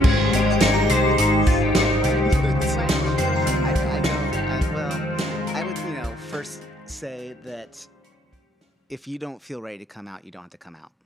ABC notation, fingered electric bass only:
X:1
M:4/4
L:1/8
Q:1/4=105
K:Ab
V:1 name="Fingered electric bass" clef=bass
A,,, A,,, A,,, C,, A,,, A,,, A,,, C,, | D,, D,, D,, F,, D,, D,, D,, G,,, | z8 | z8 |]